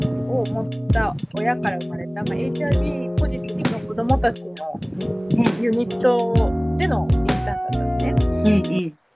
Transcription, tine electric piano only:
Already playing: B2
0.00 B3 C#4 A4 D#5
1.33 E3 B3 F#4
1.38 G#4 D#5
2.24 E3 B3 F#4
2.28 G#4 A#4
2.69 F3 F4 G4
2.74 C5 D#5
2.79 G#4
4.97 F#3 F#4 G#4 A#4
5.02 D#5
5.86 F#3 F#4 G#4
5.90 A#4 F5
6.33 D#3 A#3 C#4 F#4
6.38 F5
7.08 D#3 A#3 C#4
7.12 F#4 F5
7.69 B2 B3 C#4
7.73 A4 D#5
7.98 B2 B3 C#4
8.02 A4 D#5
8.17 E3 B3 F#4
8.21 G#4 D#5

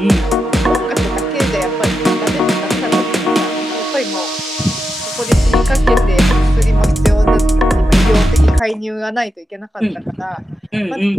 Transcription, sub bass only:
0.10 D#1
0.53 D#1
5.32 D#1
6.19 F#1
7.06 D#1
7.92 F#1
8.36 C#2

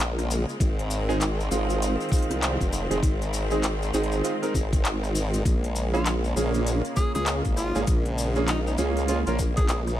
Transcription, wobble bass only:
Already playing: A#1
0.60 G#1
1.51 G#1
2.30 C2
2.61 F1
2.90 F1
3.02 G#1
3.94 G#1
4.54 G#1
5.45 A#1
6.36 A#1
7.15 C#2
7.45 G#1
7.75 G#1
7.88 A#1
8.78 C#2
9.27 A#1

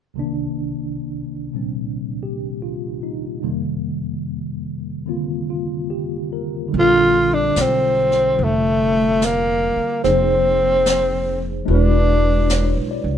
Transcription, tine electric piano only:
0.14 C2 C3 D#3 A#3
0.19 D4
1.53 A#2 C3 G3 C4
2.23 G4
2.62 F4
3.03 D#4
3.42 F2 C3 D#3 G3 A#3
5.06 D3 A#3 C4 F4
5.50 F4
5.90 G4
6.33 A#4
6.68 D3 G3
6.75 C4 F4
6.79 A4
10.03 F3 A#3 D#4 G#4 C5
11.65 G#3 D4 E4 F#4
11.71 B4
12.52 C#5
12.91 D5

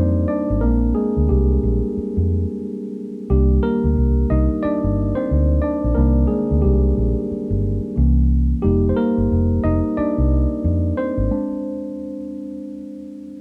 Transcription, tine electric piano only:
Already playing: G3 A#3 C4 D4 D#4 A#4 C5 D5 D#5
0.28 D4 D5
0.61 G#3 A#3 C4 D4 A#4
0.95 G#3 G#4
1.29 G3 G4
3.30 D#3 G3 A#3 D4 G4
3.63 A#3 A#4
4.30 D#4 D#5
4.63 D4 D5
5.15 C4 C5
5.62 D4 D5
5.95 D#3 A#3 D4 A#4
6.27 G#3 G#4
6.62 G3 G4
7.96 E3 A#3 C#4
8.62 G3 A#3 D#4 G4
8.89 C5
8.97 A#3 A#4
9.64 D#4 D#5
9.97 D4 D5
10.97 C4 C5
11.30 G#3 C4 D4

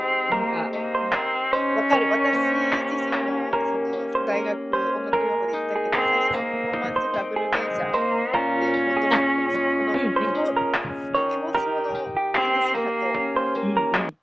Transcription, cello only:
Already playing: C4
0.31 A#3
0.73 A#3
1.12 C4
1.52 C#4
5.94 C4
6.34 A#3
7.55 G#3
7.94 A#3
8.33 C#4
12.35 C4
12.74 A#3
13.95 G#3

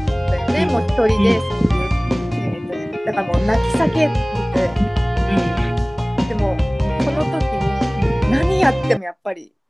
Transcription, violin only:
0.09 F5
0.50 G#5
0.90 G#5
1.10 C6
1.71 D6
3.55 A#4
3.95 G#4
4.54 F4
4.74 F4
6.80 D#4
7.21 G4
8.02 A#4
8.23 C5
8.64 C5

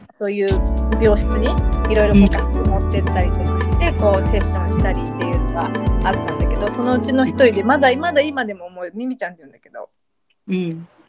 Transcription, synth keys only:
0.49 A3 C#4 D4 E4
0.91 A3 C#4 D4 E4
1.30 A3 C#4 D4 F#4
1.83 A3 C#4 D4 E4
2.52 A3 C#4 D4 F#4
2.64 G3 A3 D4 F#4
3.05 G3 A3 D4 G4
3.44 G3 A3 D4 A4
3.98 G3 A3 D4 E4 D5
4.15 F#5
4.27 A5
4.66 G3 A3 D4 A4
4.78 A2 B3 C4 D4 G4
5.20 A2 B3 C4 D4 F#4
5.59 A2 B3 C4 D4 A4
6.12 A2 B3 C4 D4 E4
6.41 A4 D5
6.56 F#4 B4
6.67 E4 A4
6.82 D4 G4
6.92 F#2 A3 B3 E4 G#4
7.34 F#2 A3 B3 E4 B4
7.73 F#2 A3 B3 E4 F#4
8.55 B4 E5
8.70 G#4 C#5
8.82 F#4 B4
8.97 E4 A4

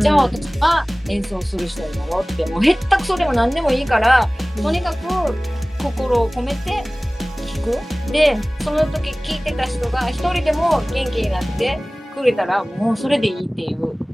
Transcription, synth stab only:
Already playing: G#3 D4 E4 F#4 B4 C#5
0.35 G#3 D4 E4 F#4 C#5
0.51 A3 C#4 E4 G#4
0.55 C#5
1.04 A3 C#4 E4 G#4
1.08 B4
1.76 A3 C#4 E4 G#4 C#5
1.92 A3 C#4 E4 G#4
1.96 C#5
2.45 A3 C#4 E4 G#4
2.49 B4
3.16 A3 C#4 E4 G#4 C#5
3.32 A3 E4 F#4 G#4
3.36 C#5
3.85 A3 E4 F#4 G#4
3.89 B4
4.56 A3 E4 F#4 G#4 C#5
4.73 A3 E4 F#4 G#4 C#5
5.25 A3 E4 F#4 G#4
5.29 B4
5.96 A3 E4 F#4 G#4 C#5
6.13 A3 C#4 E4 G#4
6.17 C#5
6.65 A3 C#4 E4 G#4
6.69 B4
7.37 A3 C#4 E4 G#4 C#5
7.53 A3 C#4 E4 G#4
7.57 C#5
8.06 A3 C#4 E4 G#4 B4
8.77 A3 C#4 E4 G#4 C#5
8.93 G#3 D4 E4 F#4
8.98 C#5
9.46 G#3 D4 E4 F#4
9.50 B4
10.17 G#3 D4 E4 F#4 C#5
10.34 G#3 D4 E4 F#4
10.38 C#5
10.86 G#3 D4 E4 F#4
10.90 B4
11.58 G#3 D4 E4 F#4 C#5
11.74 A3 C#4 E4 G#4
11.79 C#5
12.27 A3 C#4 E4 G#4
12.31 B4
12.98 A3 C#4 E4 G#4 C#5
13.15 A3 C#4 E4 G#4
13.19 C#5

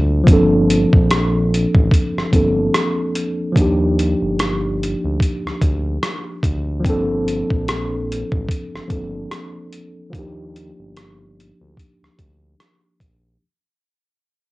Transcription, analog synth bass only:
Already playing: D2
0.27 G1
0.93 A#1
1.75 A1
2.17 G1
2.33 G1
3.56 D#2
4.22 G1
5.04 D2
5.46 D2
5.62 D2
6.43 D2
6.85 G1
7.51 A#1
8.32 A1
8.74 G1
8.90 G1
10.13 D#2
10.79 G1
11.61 D2
12.02 D2
12.19 D2
13.01 A#1

